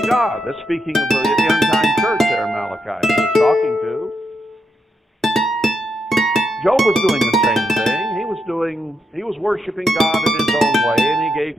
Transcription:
0.03 0.11 E5 medium
0.11 1.03 E5 soft
0.95 1.49 G5 medium
1.11 1.30 A5 medium
1.24 1.44 A#5 medium
1.38 1.61 A5 medium
1.50 1.97 G5 medium
1.62 1.79 A5 medium
1.73 1.90 A#5 medium
1.83 2.61 A5 medium
1.97 2.80 G5 medium
2.20 3.09 F5 medium
3.03 3.15 E5 medium
3.09 3.24 F5 medium
3.18 4.10 E5 medium
3.35 4.52 A4 medium
5.24 5.42 A5 medium
5.36 5.70 A#5 medium
5.64 6.23 A5 medium
6.12 6.79 C#6 soft
6.17 6.42 A#5 medium
6.36 7.13 A5 medium
6.79 7.02 C#6 medium
6.96 7.15 D6 medium
7.09 7.27 C#6 medium
7.21 7.86 D6 medium
7.33 7.49 A#5 medium
7.43 7.69 A5 medium
7.56 7.76 G5 medium
7.70 7.86 A5 medium
7.76 8.59 G5 medium
7.86 9.23 A5 medium
9.87 10.06 C#6 medium
10.00 10.20 D6 medium
10.14 10.32 C#6 medium
10.26 10.39 D6 medium
10.39 11.04 D6 medium
10.48 10.67 A#5 medium
10.61 10.97 A5 medium
10.74 11.39 G5 medium
10.98 11.39 A5 medium

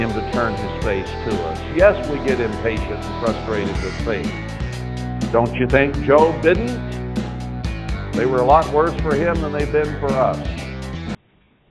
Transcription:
0.00 0.32 E3 medium
0.00 0.30 G4 medium
0.07 0.30 E1 loud
0.07 0.32 G3 medium
0.07 0.33 C4 medium
0.07 0.34 G4 medium
0.07 closed hi-hat medium
0.32 0.54 E1 medium
0.32 1.30 E3 loud
0.32 1.08 G3 medium
0.32 1.06 C4 loud
0.32 1.05 G4 loud
0.32 0.56 B4 loud
0.32 snare loud
0.32 closed hi-hat medium
0.57 0.78 E1 medium
0.57 0.81 B4 medium
0.57 closed hi-hat medium
0.82 1.03 E1 medium
0.82 1.33 A4 medium
0.82 kick loud
0.82 closed hi-hat loud
1.06 1.27 E1 medium
1.06 1.31 G3 medium
1.06 1.30 C4 medium
1.06 1.32 G4 medium
1.06 closed hi-hat medium
1.30 1.72 E1 loud
1.30 1.79 E3 medium
1.30 1.56 G3 medium
1.30 1.54 C4 medium
1.30 1.57 G4 medium
1.30 1.54 G4 medium
1.30 snare loud
1.30 closed hi-hat loud
1.54 1.79 G3 medium
1.54 1.78 C4 medium
1.54 3.47 E4 medium
1.54 1.80 G4 medium
1.54 closed hi-hat medium
1.78 2.01 E1 medium
1.78 2.27 E2 medium
1.78 2.28 B2 medium
1.78 2.05 E3 medium
1.78 2.04 G3 medium
1.78 2.03 B3 medium
1.78 2.03 E4 loud
1.78 kick loud
1.78 closed hi-hat medium
2.03 2.25 E1 medium
2.03 2.28 E3 medium
2.03 2.29 G3 medium
2.03 2.29 B3 medium
2.03 2.30 E4 medium
2.03 closed hi-hat medium
2.28 2.49 E1 medium
2.28 3.26 E2 loud
2.28 3.26 B2 loud
2.28 3.02 E3 loud
2.28 3.01 G3 loud
2.28 3.00 B3 loud
2.28 2.99 E4 loud
2.28 snare loud
2.28 closed hi-hat loud
2.53 2.74 E1 medium
2.53 closed hi-hat medium
2.77 3.18 E1 medium
2.77 kick loud
2.77 closed hi-hat medium
3.01 3.24 E3 medium
3.01 3.25 G3 medium
3.01 3.26 B3 medium
3.01 3.26 E4 medium
3.01 closed hi-hat medium
3.25 3.47 E1 medium
3.25 3.50 E3 medium
3.25 3.50 G3 medium
3.25 3.49 B3 medium
3.25 3.48 E4 medium
3.25 snare loud
3.25 closed hi-hat medium
3.49 3.71 E2 medium
3.49 3.74 E3 medium
3.49 3.74 G3 medium
3.49 3.73 B3 medium
3.49 3.73 E4 medium
3.49 snare medium
3.64 snare medium
3.73 3.98 E1 medium
3.73 3.98 E2 medium
3.73 kick loud
3.73 crash loud
3.98 4.22 D2 medium
3.98 4.23 D3 loud
3.98 kick loud
3.98 closed hi-hat medium
4.24 4.58 A1 medium
4.24 4.60 A2 loud
4.24 snare loud
4.24 closed hi-hat loud
4.48 closed hi-hat medium
4.60 5.66 B1 medium
4.60 5.70 B2 loud
4.60 kick medium
4.60 snare soft
4.73 closed hi-hat loud
4.97 closed hi-hat medium
5.21 snare loud
5.21 closed hi-hat loud
5.46 closed hi-hat medium
5.70 5.93 E1 medium
5.70 5.94 E2 loud
5.70 kick medium
5.70 closed hi-hat medium
5.94 6.17 D2 medium
5.94 6.18 D3 loud
5.94 kick loud
5.94 closed hi-hat medium
6.18 6.53 A1 loud
6.18 6.55 A2 loud
6.18 snare loud
6.18 closed hi-hat medium
6.43 closed hi-hat medium
6.55 7.61 B1 medium
6.55 7.64 B2 loud
6.55 kick loud
6.67 closed hi-hat loud
6.92 closed hi-hat medium
7.16 snare loud
7.16 closed hi-hat medium
7.40 closed hi-hat medium
7.64 7.87 A1 loud
7.64 7.88 A2 loud
7.64 kick loud
7.64 closed hi-hat medium
7.89 8.12 G1 medium
7.89 8.13 G2 loud
7.89 kick loud
7.89 closed hi-hat medium
8.13 8.47 D2 medium
8.13 8.50 D3 loud
8.13 snare loud
8.13 closed hi-hat loud
8.38 closed hi-hat medium
8.50 8.62 E2 medium
8.50 8.62 E3 loud
8.50 kick medium
8.50 snare soft
8.62 8.96 C2 medium
8.62 8.98 C3 loud
8.62 closed hi-hat loud
8.87 closed hi-hat medium
8.98 9.10 E2 medium
8.98 9.10 E3 loud
8.98 kick loud
9.10 9.33 G1 medium
9.10 9.35 G2 loud
9.10 snare loud
9.10 closed hi-hat loud
9.34 9.58 G2 loud
9.34 9.59 G3 loud
9.34 kick loud
9.34 closed hi-hat medium
9.59 9.82 A1 loud
9.59 9.83 A2 loud
9.59 kick loud
9.59 closed hi-hat loud
9.83 10.07 G1 loud
9.83 10.07 G2 loud
9.83 closed hi-hat medium
10.07 10.43 D2 loud
10.07 10.44 D3 loud
10.07 snare loud
10.07 closed hi-hat loud
10.33 closed hi-hat medium
10.45 10.57 E2 medium
10.45 10.57 E3 loud
10.45 kick loud
10.45 snare soft
10.57 10.91 C2 medium
10.57 10.93 C3 loud
10.57 closed hi-hat loud
10.82 closed hi-hat medium
10.93 11.05 E2 loud
10.93 11.06 E3 loud
11.06 11.15 G1 medium
11.06 11.15 G2 loud
11.06 snare medium

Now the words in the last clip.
him to turn his face to us. Yes, we get impatient and frustrated with things. Don't you think Job didn't? They were a lot worse for him than they've been for us.